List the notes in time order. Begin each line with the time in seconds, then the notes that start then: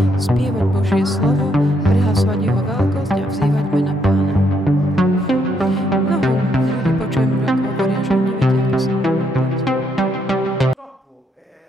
0.29 B2
0.60 G2
0.92 G3
1.23 D3
1.54 D3
1.85 G2
2.17 G2
2.48 B2
2.79 G2
3.11 G3
3.42 D3
3.73 D3
4.04 G2
4.35 G2
4.67 D3
4.98 F#3
5.29 C4
5.60 G3
5.92 G3
6.23 C3
6.54 C3
6.85 E3
7.17 C3
7.48 C4
7.79 G3
8.10 G3
8.42 C3
8.73 C3
9.04 E3
9.35 C3
9.67 C4
9.98 G3
10.29 G3
10.60 C3